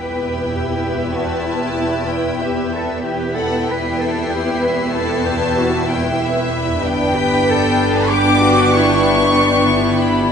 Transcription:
Already playing: E1 E2 B3 E4 G4 B4 E5 G5
0.51 G4
1.14 F#4 A5
1.47 E4
2.08 G5
2.40 G4 E5
2.73 A4
3.02 E1 E2 B3 E4 G4 B4 E5 B6
3.34 A4 F#5
3.65 B4 G5 C7
3.98 A4
4.31 G4
4.62 B4
4.93 A4 A5
5.26 G4
5.57 F#4
5.87 E4 G5
6.21 E5
6.83 G1 B3 D4 G4 B4 D5 G5 B5
7.15 B4
7.45 A4 C6
8.10 G4 D6
8.41 F#4
8.72 E4 C#6
9.35 D4
9.67 E4
9.98 B5

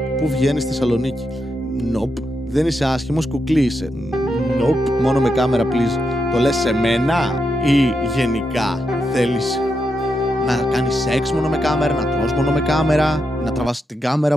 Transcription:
Already playing: C2 C3 C4
3.14 C2 C3
4.13 G4
4.27 A#4
4.39 C5
4.49 C5
4.61 A#4
4.73 G4
5.63 G4
5.71 F4
7.29 G4
7.38 F4
8.88 G4
8.93 F4
9.01 G4
11.53 F4

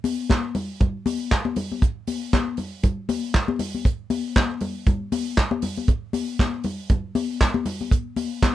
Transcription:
0.04 open hi-hat, muted conga, high conga
0.30 kick, snare, clap, closed hi-hat, muted conga, high conga
0.55 open hi-hat, muted conga, low conga
0.80 kick, closed hi-hat, muted conga, low conga
1.06 open hi-hat, muted conga, high conga
1.31 kick, snare, clap, closed hi-hat, muted conga
1.45 high conga
1.56 open hi-hat, muted conga, low conga
1.72 high conga
1.82 kick, closed hi-hat, muted conga
2.07 open hi-hat, high conga
2.33 kick, snare, clap, closed hi-hat, muted conga, high conga
2.57 open hi-hat, muted conga, low conga
2.83 kick, closed hi-hat, low conga
3.09 open hi-hat, muted conga, high conga
3.34 kick, snare, clap, closed hi-hat, muted conga
3.48 high conga
3.59 open hi-hat, muted conga, low conga
3.75 high conga
3.85 kick, closed hi-hat, muted conga
4.10 open hi-hat, muted conga, high conga
4.36 kick, snare, clap, closed hi-hat, muted conga, high conga
4.60 open hi-hat, low conga
4.87 kick, closed hi-hat, low conga
5.12 open hi-hat, muted conga, high conga
5.37 kick, snare, clap, closed hi-hat, muted conga
5.51 high conga
5.62 open hi-hat, muted conga, low conga
5.77 high conga
5.88 kick, closed hi-hat, muted conga
6.13 open hi-hat, muted conga, high conga
6.39 kick, snare, clap, closed hi-hat, high conga
6.64 open hi-hat, muted conga, low conga
6.89 kick, closed hi-hat, muted conga, low conga
7.15 open hi-hat, muted conga, high conga
7.41 kick, snare, clap, closed hi-hat
7.54 high conga
7.66 open hi-hat, muted conga, low conga
7.81 high conga
7.91 kick, closed hi-hat
8.16 open hi-hat, muted conga, high conga
8.42 kick, snare, clap, closed hi-hat, muted conga, high conga

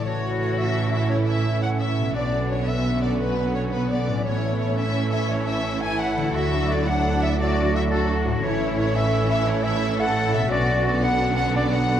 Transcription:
Already playing: A2 C#3 A3 E4
0.00 E4 F#4 A4
0.04 A1 E3 A3 C#4 C#5
0.39 C#5
0.57 E5
0.91 E5
1.09 E4 C#5
1.26 E5
1.61 C#4 F#5
1.79 E5
1.98 B2
2.02 B3
2.12 B1 D3 F#3 B3 C#4 D4 F#4 D5
2.16 B3
2.49 C#5
2.67 B3 E5
3.02 D5
3.20 B4
3.55 C#5
3.72 B4
3.90 D5
4.07 A2
4.12 C#4
4.16 E4
4.21 A1 A4 C#5
4.26 E3 A3 C#4 E4
4.60 C#5
4.77 C#4 E5
5.10 E5
5.30 C#5
5.47 E5
5.82 E4 G#5
5.99 F#5
6.17 D3
6.21 D4
6.26 F#4
6.30 A4
6.35 D2 F#3 D4 F#4 E5
6.69 D5
6.86 D4 F#5
7.22 E5
7.39 F#4 D5
7.75 E5
7.90 F#4 A4
8.25 A2
8.30 A3
8.34 E4
8.39 E4 A4 C#5
8.43 A1 E3 A3 C#4 E4 A4
8.79 C#5
8.95 C#4 E5
9.29 E5
9.48 E4 C#5
9.63 E5
9.99 A4 F#5
10.33 B2 E5
10.37 B3
10.46 F#4
10.50 B1 D3 F#3 B3 C#4 D5
10.86 D5
11.03 D4 F#5
11.36 F#5
11.55 D5
11.74 F#5

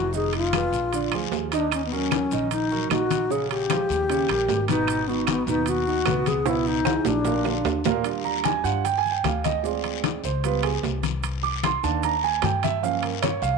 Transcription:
Already playing: F1 F#4
0.13 D#3 D#4 G#4 D#5, high conga, long guiro, maracas
0.33 F4, high conga, high timbale, maracas
0.53 G#3 G#4 B4, high conga, high timbale, low timbale, short guiro, claves, maracas
0.72 A#1, high conga, short guiro, maracas
0.93 D3 D4 D5, high conga, high timbale, long guiro, maracas
1.12 D2 F3 F4 G#4, high conga, high timbale, claves, maracas
1.31 D#2, high conga, low timbale, short guiro, maracas
1.52 D#3 D4 D#4 D#5, high timbale, short guiro, maracas
1.72 C#4, high conga, high timbale, long guiro, claves, maracas
1.85 B3
1.92 F#3 C#4 F#4 A#4, high conga, maracas
2.11 high conga, high timbale, low timbale, short guiro, claves, maracas
2.31 A#1 D#3 D#4 D#5, high conga, short guiro, maracas
2.51 D#4, high conga, high timbale, long guiro, maracas
2.71 F#3 F#4 A#4, high conga, maracas
2.90 A#1 D#3 D#4 F#4 D#5, high conga, high timbale, low timbale, short guiro, claves, maracas
3.10 high conga, high timbale, short guiro, maracas
3.30 C#3 C#4 G#4 C#5, high conga, long guiro, maracas
3.50 G4, high conga, high timbale, maracas
3.70 F3 G#3 F4, high conga, high timbale, low timbale, short guiro, claves, maracas
3.89 D#2, high conga, short guiro, maracas
4.09 C#3 C#4 C#5, high conga, high timbale, long guiro, maracas
4.29 A#1 G3 G4 A#4, high conga, high timbale, claves, maracas
4.48 G#1, high conga, low timbale, short guiro, maracas
4.68 B2 B3 D#4 B4, high conga, high timbale, short guiro, maracas
4.87 high conga, high timbale, long guiro, claves, maracas
5.08 D#3 B3 D#4 F#4, high conga, maracas
5.27 B3, high conga, high timbale, low timbale, short guiro, claves, maracas
5.47 D#2 B2 B3 D#4 B4, high conga, short guiro, maracas
5.66 F#4, high conga, high timbale, long guiro, maracas
5.87 D#3 D#4 F#4, high conga, maracas
6.06 C#2 B2 B3 B4, high conga, high timbale, low timbale, short guiro, claves, maracas
6.26 G#4, high conga, high timbale, short guiro, maracas
6.46 B2 B3 E4 B4, high conga, high timbale, long guiro, maracas
6.66 D#4, high conga, maracas
6.85 E3 E4 G#4, high conga, high timbale, short guiro, claves, maracas
7.05 A#1 D4, high conga, low timbale, short guiro, maracas
7.25 A#2 A#3 A#4, high conga, low timbale, long guiro, maracas
7.45 D3 D4 F4, high conga, low timbale, claves, maracas
7.64 D#2, high conga, low timbale, short guiro, maracas
7.84 A#2 A#3 A#4, high conga, low timbale, short guiro, maracas
8.04 G3 D4 F4, high conga, high timbale, long guiro, maracas
8.25 A#5, high conga, maracas
8.44 G#5, high conga, high timbale, low timbale, short guiro, maracas
8.64 G2 G3 D4 F4 F#5, high conga, short guiro, maracas
8.84 G5, high conga, high timbale, long guiro, maracas
8.98 G#5
9.05 high conga, maracas
9.11 G5
9.24 D2 F5, high conga, high timbale, low timbale, short guiro, maracas
9.44 D#5, high conga, high timbale, short guiro, maracas
9.63 G#3 C4 F4 D5, high conga, long guiro, maracas
9.84 high conga, high timbale, maracas
10.04 high conga, high timbale, low timbale, short guiro, maracas
10.23 C#2 C5, high conga, short guiro, maracas
10.44 G3 B3 F4 B4, high conga, high timbale, long guiro, maracas
10.63 G#4, high conga, high timbale, maracas
10.83 C2, high conga, low timbale, short guiro, maracas
11.03 high conga, high timbale, short guiro, maracas
11.23 high conga, high timbale, long guiro, maracas
11.43 D6, high conga, maracas
11.63 C6, high conga, high timbale, low timbale, short guiro, maracas
11.83 D#2 D#3 A#3 D4 A5, high conga, short guiro, maracas
12.03 A#5, high conga, high timbale, long guiro, maracas
12.23 G#5, high conga, maracas
12.42 G2 G5, high conga, high timbale, low timbale, short guiro, maracas
12.63 E5, high conga, high timbale, short guiro, maracas
12.82 F3 A#3 C#4 F5, high conga, long guiro, maracas
13.03 A#4, high conga, high timbale, maracas
13.22 C#5, high conga, high timbale, low timbale, short guiro, maracas
13.42 C2 F5, short guiro, maracas

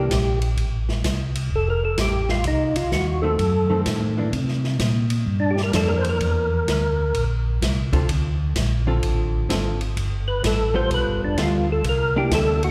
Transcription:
Already playing: G4
0.11 A#1, kick, snare, hi-hat pedal, ride
0.42 ride
0.57 A1, kick, ride
0.89 snare
1.04 C2, kick, snare, hi-hat pedal, ride
1.35 ride
1.51 F1, kick
1.55 A4
1.70 A#4
1.85 A4
1.98 A1 G4, kick, snare, hi-hat pedal, ride
2.29 F4, snare
2.44 C2 D#4, kick, ride
2.75 C2 F4, ride
2.92 D#2 F#4, kick, snare, hi-hat pedal
3.22 D#3 A3 C4 A4
3.39 F#2, kick, ride
3.70 D#3 A3 C4
3.85 A2, kick, snare, hi-hat pedal, ride
4.17 E3 A#3 D4
4.33 C3, kick, ride
4.48 snare
4.64 snare
4.79 A#2, kick, snare, hi-hat pedal, ride
5.10 ride
5.26 G2, kick
5.40 D4
5.51 G4
5.57 snare
5.63 A#4
5.73 F2 E3 A#3 D4 A4, kick, snare, hi-hat pedal, ride
5.88 A#4
5.97 C5
6.04 ride
6.09 A#4
6.20 E2, kick, ride
6.67 D2, kick, snare, hi-hat pedal, ride
7.14 A#1, kick, ride
7.62 C2, kick, snare, hi-hat pedal, ride
7.93 D3 C4 F4 A4, kick, ride
8.09 D2, kick, ride
8.56 A#1, kick, snare, hi-hat pedal, ride
8.87 D3 C4 F4 A4
9.02 A1, kick, ride
9.49 G#1 D3 C4 F4 A4, kick, snare, hi-hat pedal, ride
9.81 ride
9.97 G1, kick, ride
10.28 B4
10.44 A1 A4, kick, snare, hi-hat pedal, ride
10.74 G3 B3 F4 A4 C5
10.90 B1 B4, kick, ride
11.06 G1
11.21 F1 D4
11.38 D2 G3 B3 F4 A4, kick, snare, hi-hat pedal, ride
11.43 F4
11.72 A4
11.84 C2, kick, ride
11.89 A#4
12.16 A#3 D4 E4 G4
12.31 D2 A4, kick, snare, hi-hat pedal, ride
12.63 F#4, ride

